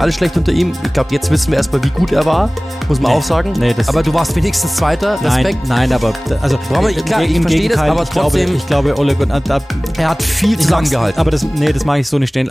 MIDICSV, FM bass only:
0, 0, Header, 1, 2, 480
1, 0, Start_track
1, 0, Key_signature, -4, "minor"
1, 0, Tempo, 491803
1, 1309, Time_signature, 4, 2, 24, 8
1, 11591, End_track
2, 0, Start_track
2, 0, Title_t, "FM bass"
2, 0, Program_c, 0, 39
2, 3, Note_on_c, 0, 29, 82
2, 288, Note_off_c, 0, 29, 0
2, 348, Note_on_c, 0, 41, 96
2, 828, Note_on_c, 0, 29, 85
2, 843, Note_off_c, 0, 41, 0
2, 1126, Note_off_c, 0, 29, 0
2, 1202, Note_on_c, 0, 41, 87
2, 1488, Note_off_c, 0, 41, 0
2, 1548, Note_on_c, 0, 29, 99
2, 1635, Note_off_c, 0, 29, 0
2, 1922, Note_on_c, 0, 29, 82
2, 2208, Note_off_c, 0, 29, 0
2, 2268, Note_on_c, 0, 41, 99
2, 2748, Note_on_c, 0, 36, 78
2, 2762, Note_off_c, 0, 41, 0
2, 3122, Note_on_c, 0, 29, 97
2, 3136, Note_off_c, 0, 36, 0
2, 3408, Note_off_c, 0, 29, 0
2, 3468, Note_on_c, 0, 29, 101
2, 3555, Note_off_c, 0, 29, 0
2, 3843, Note_on_c, 0, 29, 82
2, 4129, Note_off_c, 0, 29, 0
2, 4188, Note_on_c, 0, 41, 96
2, 4668, Note_on_c, 0, 36, 78
2, 4683, Note_off_c, 0, 41, 0
2, 5041, Note_on_c, 0, 29, 99
2, 5056, Note_off_c, 0, 36, 0
2, 5328, Note_off_c, 0, 29, 0
2, 5388, Note_on_c, 0, 29, 101
2, 5475, Note_off_c, 0, 29, 0
2, 5762, Note_on_c, 0, 29, 83
2, 6048, Note_off_c, 0, 29, 0
2, 6108, Note_on_c, 0, 41, 95
2, 6588, Note_on_c, 0, 36, 80
2, 6602, Note_off_c, 0, 41, 0
2, 6962, Note_on_c, 0, 29, 99
2, 6976, Note_off_c, 0, 36, 0
2, 7248, Note_off_c, 0, 29, 0
2, 7308, Note_on_c, 0, 29, 98
2, 7395, Note_off_c, 0, 29, 0
2, 7682, Note_on_c, 0, 29, 81
2, 7968, Note_off_c, 0, 29, 0
2, 8028, Note_on_c, 0, 41, 97
2, 8508, Note_on_c, 0, 36, 94
2, 8523, Note_off_c, 0, 41, 0
2, 8806, Note_off_c, 0, 36, 0
2, 8883, Note_on_c, 0, 41, 81
2, 9169, Note_off_c, 0, 41, 0
2, 9228, Note_on_c, 0, 29, 99
2, 9315, Note_off_c, 0, 29, 0
2, 9603, Note_on_c, 0, 29, 80
2, 9889, Note_off_c, 0, 29, 0
2, 9948, Note_on_c, 0, 41, 98
2, 10428, Note_on_c, 0, 36, 81
2, 10443, Note_off_c, 0, 41, 0
2, 10802, Note_on_c, 0, 29, 98
2, 10817, Note_off_c, 0, 36, 0
2, 11088, Note_off_c, 0, 29, 0
2, 11148, Note_on_c, 0, 29, 98
2, 11235, Note_off_c, 0, 29, 0
2, 11522, Note_on_c, 0, 29, 83
2, 11591, Note_off_c, 0, 29, 0
2, 11591, End_track
0, 0, End_of_file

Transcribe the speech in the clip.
alles schlecht unter ihm. Ich glaube, jetzt wissen wir erstmal, wie gut er war, muss man nee, auch sagen. Nee, das aber du warst wenigstens Zweiter. Respekt. Nein, nein aber also wir, ich, klar, ich verstehe das, aber ich trotzdem. Ich glaube, Ole Gunnar, da, er hat viel zusammengehalten. Aber das, nee, das mag ich so nicht stehen.